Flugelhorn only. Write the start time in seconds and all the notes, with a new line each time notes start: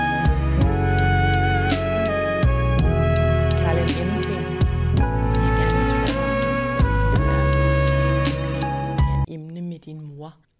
Already playing: G#5
0.64 F#5
1.72 E5
2.09 D#5
2.45 C#5
2.82 E5
4.98 A4
6.08 C#5
6.82 B4
7.18 C#5